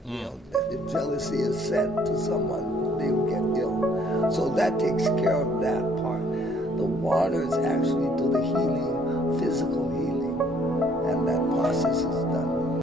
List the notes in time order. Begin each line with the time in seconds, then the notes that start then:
0.33 E3 A3 F#4 G#4
0.55 C#5
0.95 E5
1.77 D#5
1.97 E5
3.62 A4
3.82 C#5
4.23 E5
5.06 D#5
5.26 E5
6.91 B3 C#4 G#4
7.12 C#5
7.52 E5
8.35 D#5
8.55 E5
10.19 E3 B3 C#4 A4
10.40 C#5
10.81 E5
11.63 D#5
11.85 E5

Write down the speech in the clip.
You know that if jealousy is sent to someone, they will get ill. So that takes care of that part. The waters actually do the healing, physical healing, and that process is done.